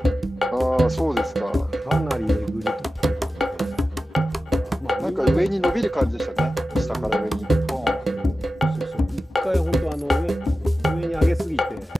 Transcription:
0.04 bombo low medium
0.04 cowbell medium
0.04 djembe tone medium
0.04 djembe bass medium
0.23 djembe slap soft
0.23 high conga medium
0.42 bombo rim medium
0.42 cowbell soft
0.60 djembe slap soft
0.60 djembe tone medium
0.78 bombo low medium
0.78 cowbell medium
0.78 low conga medium
0.78 djembe bass medium
0.98 djembe slap medium
0.98 djembe tone medium
1.17 bombo rim medium
1.17 cowbell soft
1.17 djembe slap medium
1.17 djembe tone medium
1.36 cowbell medium
1.36 high conga medium
1.54 bombo low medium
1.54 djembe tone medium
1.54 high conga soft
1.54 djembe bass medium
1.73 cowbell soft
1.73 djembe slap soft
1.73 djembe tone medium
1.91 bombo rim medium
1.91 djembe tone medium
1.91 low conga medium
2.11 cowbell soft
2.11 djembe slap soft
2.11 djembe slap medium
2.29 bombo low medium
2.29 cowbell soft
2.29 djembe tone medium
2.29 djembe bass medium
2.48 djembe slap soft
2.48 high conga medium
2.66 bombo rim medium
2.66 cowbell soft
2.85 djembe slap medium
2.85 djembe slap soft
2.85 djembe tone medium
3.03 bombo low medium
3.03 cowbell medium
3.03 djembe slap medium
3.03 low conga medium
3.03 djembe bass medium
3.22 djembe slap medium
3.41 bombo rim medium
3.41 cowbell soft
3.41 djembe tone medium
3.59 cowbell soft
3.59 djembe slap medium
3.59 high conga medium
3.78 bombo low medium
3.78 djembe slap medium
3.78 djembe bass medium
3.97 djembe slap soft
3.97 djembe slap medium
3.97 djembe tone medium
4.15 bombo rim medium
4.15 low conga medium
4.35 djembe slap medium
4.52 bombo low medium
4.52 cowbell soft
4.52 djembe slap medium
4.52 djembe tone medium
4.52 djembe bass medium
4.71 djembe slap soft
4.71 djembe slap medium
4.71 high conga medium
4.90 bombo rim medium
4.90 cowbell soft
5.09 djembe slap soft
5.09 djembe tone medium
5.27 bombo rim soft
5.27 bombo low medium
5.27 cowbell medium
5.27 high conga soft
5.27 djembe bass medium
5.27 low conga medium
5.46 djembe slap medium
5.64 bombo rim medium
5.64 cowbell medium
5.64 djembe tone medium
5.83 cowbell soft
5.83 high conga medium
6.01 bombo low medium
6.01 high conga soft
6.01 djembe bass medium
6.20 cowbell medium
6.20 djembe tone medium
6.20 high conga soft
6.39 bombo rim medium
6.39 djembe slap soft
6.39 high conga soft
6.39 low conga medium
6.57 cowbell soft
6.57 djembe slap medium
6.57 djembe slap soft
6.57 high conga soft
6.75 bombo low medium
6.75 cowbell soft
6.75 djembe tone medium
6.75 low conga soft
6.75 djembe bass medium
6.95 djembe slap medium
6.95 low conga soft
7.12 bombo rim medium
7.12 cowbell soft
7.12 high conga medium
7.31 djembe slap medium
7.31 djembe tone soft
7.31 high conga medium
7.49 bombo low medium
7.49 cowbell medium
7.49 djembe tone medium
7.49 djembe bass medium
7.49 low conga medium
7.69 djembe slap medium
7.87 bombo rim loud
7.87 cowbell soft
7.87 djembe tone medium
8.06 cowbell soft
8.06 high conga medium
8.24 bombo low medium
8.24 high conga soft
8.24 djembe bass medium
8.44 cowbell soft
8.44 djembe tone medium
8.61 bombo rim medium
8.61 low conga medium
8.81 cowbell soft
8.81 djembe slap soft
8.98 bombo low medium
8.98 djembe tone medium
8.98 djembe bass medium
9.18 djembe slap soft
9.18 high conga medium
9.36 bombo rim medium
9.36 cowbell soft
9.54 djembe slap soft
9.54 djembe tone medium
9.54 djembe bass medium
9.72 bombo low medium
9.72 cowbell medium
9.72 djembe tone medium
9.72 djembe bass medium
9.72 low conga medium
9.92 djembe slap medium
10.10 bombo rim medium
10.10 cowbell soft
10.10 djembe tone medium
10.10 djembe bass medium
10.29 cowbell soft
10.29 djembe tone medium
10.29 high conga medium
10.47 bombo low medium
10.47 high conga soft
10.47 djembe bass medium
10.65 djembe slap soft
10.65 djembe tone medium
10.65 djembe bass medium
10.84 bombo rim medium
10.84 djembe tone medium
10.84 low conga medium
11.03 cowbell soft
11.21 bombo low medium
11.21 cowbell soft
11.21 djembe tone medium
11.21 djembe bass medium
11.40 djembe slap soft
11.40 high conga medium
11.40 djembe tone medium
11.59 bombo rim loud
11.59 cowbell soft
11.77 djembe slap soft
11.77 djembe tone medium

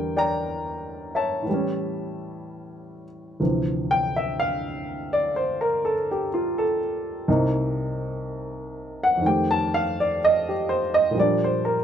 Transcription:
0.00 1.47 E2 soft
0.00 1.47 D3 soft
0.00 1.47 G3 soft
0.00 1.48 A#3 soft
0.00 1.44 A#4 medium
0.00 0.15 D5 medium
0.00 0.14 G5 medium
0.17 1.42 D5 medium
0.17 1.43 G5 medium
0.17 1.17 A#5 medium
1.15 3.04 C#5 medium
1.15 3.04 E5 medium
1.15 3.04 A5 medium
1.43 3.38 A2 medium
1.43 3.40 E3 soft
1.50 3.42 G3 soft
1.54 3.44 C#4 medium
3.40 7.27 D2 soft
3.40 7.27 C3 soft
3.40 7.28 E3 medium
3.40 7.28 F3 soft
3.91 4.13 G5 medium
4.16 4.34 E5 medium
4.40 5.14 F5 medium
5.13 5.31 D5 medium
5.36 5.66 C5 medium
5.61 5.94 A#4 medium
5.85 6.07 A4 medium
6.11 6.29 G4 medium
6.34 6.63 F4 medium
6.58 6.79 A4 medium
7.28 9.22 C2 medium
7.28 9.22 C3 medium
7.28 9.22 A#3 medium
7.28 9.22 D#4 medium
9.03 9.20 F#5 medium
9.17 11.13 F2 medium
9.17 11.15 D#3 soft
9.25 11.17 A3 soft
9.25 10.47 G4 medium
9.25 9.55 G5 medium
9.51 9.83 A5 medium
9.74 9.96 F5 medium
10.00 10.17 D5 medium
10.25 10.52 D#5 medium
10.49 10.80 G4 medium
10.69 10.91 C5 medium
10.94 11.12 D#5 medium
11.11 11.84 A#2 medium
11.11 11.84 F3 soft
11.18 11.84 G3 soft
11.18 11.84 D4 medium
11.18 11.48 D5 medium
11.44 11.76 C5 medium
11.65 11.84 A#4 medium

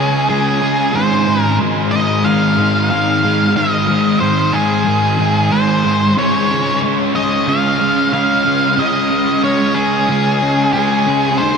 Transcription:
0.00 0.28 C#3 medium
0.00 0.31 G#3 medium
0.00 0.30 C#4 medium
0.00 0.28 G#4 medium
0.30 0.93 C#3 medium
0.30 0.63 G#3 medium
0.30 0.60 C#4 medium
0.30 0.96 G#4 medium
0.61 0.95 G#3 medium
0.61 0.92 C#4 medium
0.93 1.60 G#2 medium
0.93 1.27 D#3 medium
0.93 1.26 G#3 loud
0.93 1.41 C5 medium
1.27 1.60 D#3 medium
1.27 1.61 G#3 medium
1.41 1.56 A#4 medium
1.60 2.24 G#2 medium
1.60 1.93 D#3 medium
1.60 1.92 G#3 medium
1.91 2.24 D#3 medium
1.91 2.26 G#3 medium
1.91 2.25 D#5 loud
2.25 2.89 G#2 loud
2.25 2.58 D#3 loud
2.25 2.57 G#3 medium
2.25 2.89 F5 loud
2.57 2.91 D#3 medium
2.57 2.92 G#3 medium
2.90 3.54 G#2 medium
2.90 3.25 D#3 medium
2.90 3.24 G#3 medium
2.90 3.51 F5 loud
3.24 3.56 D#3 medium
3.24 3.58 G#3 medium
3.55 4.19 G#2 medium
3.55 3.89 D#3 loud
3.55 3.88 G#3 medium
3.55 4.20 D#5 loud
3.88 4.20 D#3 medium
3.88 4.23 G#3 medium
4.20 4.84 G#2 medium
4.20 4.53 D#3 medium
4.20 4.52 G#3 medium
4.20 4.54 C5 medium
4.52 4.86 D#3 medium
4.52 4.87 G#3 medium
4.52 5.54 G#4 medium
4.85 5.50 G#2 medium
4.85 5.19 D#3 loud
4.85 5.18 G#3 loud
5.18 5.51 D#3 medium
5.18 5.53 G#3 medium
5.51 6.15 G#2 medium
5.51 5.85 D#3 medium
5.51 5.84 G#3 medium
5.51 6.13 C5 medium
5.84 6.16 D#3 medium
5.84 6.17 G#3 medium
6.17 6.82 C#3 medium
6.17 6.51 G#3 loud
6.17 6.49 C#4 loud
6.17 6.79 C#5 medium
6.49 6.83 G#3 medium
6.49 6.84 C#4 medium
6.82 7.46 C#3 medium
6.82 7.16 G#3 medium
6.82 7.14 C#4 medium
7.15 7.47 G#3 medium
7.15 7.47 C#4 medium
7.15 7.49 D#5 loud
7.47 8.11 C#3 loud
7.47 7.80 G#3 medium
7.47 7.78 C#4 medium
7.47 8.12 F5 loud
7.79 8.12 G#3 medium
7.79 8.13 C#4 medium
8.12 8.76 C#3 medium
8.12 8.46 G#3 medium
8.12 8.43 C#4 medium
8.12 8.80 F5 medium
8.45 8.77 G#3 medium
8.45 8.78 C#4 medium
8.77 9.42 C#3 medium
8.77 9.10 G#3 medium
8.77 9.09 C#4 loud
8.77 9.43 D#5 loud
9.10 9.43 G#3 medium
9.10 9.44 C#4 medium
9.43 10.07 C#3 medium
9.43 9.75 G#3 medium
9.43 9.74 C#4 medium
9.43 9.77 C#5 medium
9.75 10.08 G#3 medium
9.75 10.09 C#4 medium
9.75 10.72 G#4 medium
10.08 10.73 C#3 loud
10.08 10.42 G#3 loud
10.08 10.41 C#4 loud
10.42 10.74 G#3 medium
10.42 10.75 C#4 medium
10.73 11.37 C#3 medium
10.73 11.08 G#3 medium
10.73 11.06 C#4 medium
10.73 11.40 G#4 medium
11.07 11.38 G#3 medium
11.07 11.37 C#4 medium
11.38 11.58 D#3 medium
11.38 11.58 A#3 medium
11.38 11.58 C5 loud
11.42 11.58 D#4 loud

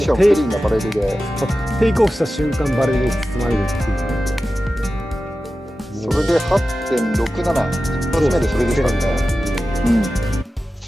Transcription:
0.00 0.60 D2 medium
0.00 0.49 D3 medium
0.00 0.54 F3 medium
0.00 0.20 G3 medium
0.00 4.92 G3 medium
0.00 1.46 A#3 medium
0.00 1.19 C4 medium
0.00 1.46 D4 medium
0.00 4.92 A#4 medium
0.00 1.46 D5 medium
0.05 kick medium
0.05 high conga soft
0.21 0.54 G3 medium
0.21 shaker medium
0.35 shaker medium
0.50 1.55 D3 medium
0.50 high bongo soft
0.50 shaker soft
0.62 1.46 A#1 medium
0.62 0.78 G3 medium
0.62 kick medium
0.62 high conga medium
0.62 low conga medium
0.79 1.07 G3 medium
0.79 high conga medium
0.79 shaker medium
0.92 finger snap loud
0.92 shaker medium
1.07 1.36 G3 medium
1.07 high conga soft
1.07 shaker soft
1.20 3.50 C4 medium
1.20 high bongo medium
1.37 1.55 G3 medium
1.37 shaker medium
1.49 2.04 C2 loud
1.49 2.84 F3 medium
1.49 4.93 C4 medium
1.49 4.93 D#4 medium
1.49 2.09 A#4 medium
1.49 4.93 C5 medium
1.49 kick loud
1.49 shaker medium
1.67 shaker soft
1.95 kick loud
1.95 high bongo medium
1.95 shaker medium
2.07 2.64 C5 medium
2.07 finger snap loud
2.07 shaker soft
2.25 shaker soft
2.52 2.84 G3 medium
2.52 kick medium
2.52 shaker medium
2.65 2.90 A#1 medium
2.65 3.24 D5 loud
2.65 shaker medium
2.81 6.16 D#3 medium
2.81 shaker soft
2.93 3.48 G1 medium
2.93 3.09 G3 medium
3.10 3.38 G3 medium
3.10 high conga medium
3.10 shaker medium
3.22 3.53 D#5 loud
3.22 finger snap loud
3.22 shaker medium
3.39 3.67 G3 medium
3.39 shaker soft
3.50 4.96 G1 medium
3.50 6.50 C4 medium
3.50 3.82 D5 loud
3.50 high bongo medium
3.50 high conga soft
3.68 4.82 G3 medium
3.68 shaker medium
3.80 6.16 F3 medium
3.80 4.39 C5 loud
3.80 kick loud
3.80 shaker medium
3.98 high bongo soft
3.98 shaker soft
4.10 low conga medium
4.26 high bongo medium
4.26 shaker medium
4.38 4.96 A#4 medium
4.38 finger snap loud
4.38 shaker medium
4.56 shaker soft
4.67 kick medium
4.67 high conga soft
4.83 6.16 G3 medium
4.83 high conga medium
4.83 shaker medium
6.10 6.66 A#1 loud
6.10 10.44 F3 medium
6.10 10.44 C4 medium
6.10 10.44 D4 medium
6.10 6.38 A#4 medium
6.10 10.44 A#4 medium
6.10 8.40 C5 medium
6.10 kick loud
6.10 crash loud
6.10 shaker medium
6.28 6.59 F3 medium
6.28 shaker soft
6.39 7.28 C5 loud
6.39 open hi-hat medium
6.57 7.54 C3 medium
6.57 kick loud
6.57 high bongo medium
6.57 shaker medium
6.68 9.00 F4 medium
6.68 shaker medium
6.86 shaker soft
6.97 7.52 F3 medium
6.97 7.52 A#3 medium
6.97 7.53 C4 medium
6.97 7.53 D4 medium
6.97 7.53 A#4 medium
6.97 open hi-hat loud
7.14 kick loud
7.14 shaker medium
7.26 7.51 G#1 medium
7.26 7.60 F3 medium
7.26 8.44 A#4 loud
7.26 finger snap medium
7.26 shaker medium
7.44 shaker soft
7.54 8.09 F1 medium
7.54 7.71 C3 medium
7.54 7.97 F3 medium
7.54 7.97 A#3 medium
7.54 7.97 C4 medium
7.54 7.97 D4 medium
7.54 7.98 A#4 loud
7.54 open hi-hat medium
7.72 8.87 C3 medium
7.72 high conga medium
7.72 shaker medium
7.85 shaker medium
7.99 9.25 F3 medium
7.99 9.25 A#3 medium
7.99 9.26 C4 medium
7.99 9.26 D4 medium
7.99 shaker soft
8.03 9.27 A#4 loud
8.13 9.83 F1 medium
8.13 10.42 G#3 loud
8.13 open hi-hat medium
8.13 high bongo medium
8.13 high conga soft
8.30 10.44 C4 medium
8.30 shaker medium
8.41 8.71 C5 loud
8.41 10.44 D5 medium
8.41 kick loud
8.41 shaker medium
8.59 8.90 F3 medium
8.59 high bongo soft
8.59 shaker soft
8.70 9.60 D5 loud
8.70 open hi-hat medium
8.70 low conga medium
8.87 9.85 C3 medium
8.87 high bongo medium
8.87 shaker medium
9.00 10.44 F4 medium
9.00 shaker medium
9.18 shaker soft
9.28 9.70 F3 medium
9.28 9.70 A#3 medium
9.28 9.70 C4 medium
9.28 9.70 D4 medium
9.28 9.71 G#4 medium
9.28 kick loud
9.28 open hi-hat medium
9.28 high conga soft
9.46 shaker medium
9.57 9.91 F3 loud
9.57 10.44 C5 loud
9.57 finger snap medium
9.57 shaker medium
9.73 9.86 F3 medium
9.73 9.86 A#3 medium
9.73 9.87 C4 medium
9.73 9.87 D4 medium
9.73 9.87 C5 medium
9.73 high bongo medium
9.73 shaker soft
9.85 10.01 C3 medium
9.85 kick medium
9.85 open hi-hat medium
9.85 high conga medium
9.85 low conga loud
10.03 10.44 C3 medium
10.03 high conga medium
10.03 shaker medium
10.15 10.44 G#1 loud
10.15 shaker medium
10.31 10.44 F3 medium
10.31 10.44 A#3 medium
10.31 10.44 C4 medium
10.31 10.44 D4 medium
10.31 10.44 A#4 medium
10.31 high conga soft
10.31 shaker soft

